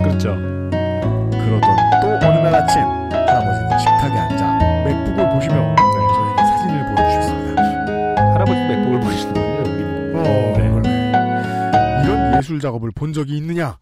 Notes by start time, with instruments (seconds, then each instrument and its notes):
Already playing: upright bass F#2, nylon-string guitar F#2 F#3 C#4 D#4 F#4, steel-string acoustic guitar D#4
0.12 steel-string acoustic guitar C#4, nylon-string guitar D#4
0.43 nylon-string guitar C#3
0.72 nylon-string guitar B2, steel-string acoustic guitar D#4
1.01 upright bass A1, nylon-string guitar A2 E3 C#4 E4 F#4
1.32 steel-string acoustic guitar B3
1.62 nylon-string guitar E3, felt piano A5
1.78 felt piano G#5
1.92 nylon-string guitar C#4, steel-string acoustic guitar C#4, felt piano F#5
2.21 upright bass E2, nylon-string guitar A2, steel-string acoustic guitar D#3, felt piano E5
2.51 steel-string acoustic guitar C#4, nylon-string guitar E4, felt piano F#5
2.68 felt piano G#5
2.82 nylon-string guitar E3 F#4
3.11 nylon-string guitar C#4, steel-string acoustic guitar D#4, felt piano E5
3.27 nylon-string guitar E4, felt piano F#5
3.40 upright bass A1, nylon-string guitar A2
3.70 steel-string acoustic guitar B3, felt piano G#5
3.86 felt piano A5
4.01 nylon-string guitar E3 C#4
4.16 nylon-string guitar E4
4.30 steel-string acoustic guitar C#4, nylon-string guitar C#4
4.60 upright bass E2, nylon-string guitar A2, steel-string acoustic guitar D#4
4.90 steel-string acoustic guitar C#4, nylon-string guitar E4
5.18 nylon-string guitar B2, felt piano E5
5.49 nylon-string guitar A2, steel-string acoustic guitar D#3
5.77 upright bass G#1, nylon-string guitar G#2 B3, felt piano B5
6.09 steel-string acoustic guitar B3
6.38 nylon-string guitar G#3, felt piano G#5
6.69 steel-string acoustic guitar C#4, nylon-string guitar D#4
6.97 upright bass D#2, nylon-string guitar D#3 G#4, steel-string acoustic guitar D#4, felt piano G#5
7.27 steel-string acoustic guitar C#4, nylon-string guitar D#4
7.57 nylon-string guitar G#3, felt piano F#5
7.87 steel-string acoustic guitar D#4, nylon-string guitar G#4
8.16 upright bass G#1, nylon-string guitar G#2 B3, felt piano G#5
8.46 steel-string acoustic guitar B3
8.76 nylon-string guitar G#3
9.05 steel-string acoustic guitar C#4, nylon-string guitar D#4
9.35 upright bass D#2, nylon-string guitar D#3 G#4, steel-string acoustic guitar D#4
9.65 steel-string acoustic guitar C#4, nylon-string guitar D#4
9.95 nylon-string guitar F#2
10.24 nylon-string guitar G#2, steel-string acoustic guitar D#4
10.53 upright bass A1, nylon-string guitar A2 A3
10.84 steel-string acoustic guitar B3
11.13 nylon-string guitar F#3, felt piano F#5
11.43 nylon-string guitar C#4, steel-string acoustic guitar C#4
11.72 upright bass C#2, nylon-string guitar A2 A4, steel-string acoustic guitar D#4, felt piano F#5
12.03 nylon-string guitar C#4, steel-string acoustic guitar C#4
12.32 nylon-string guitar F#3, felt piano F#5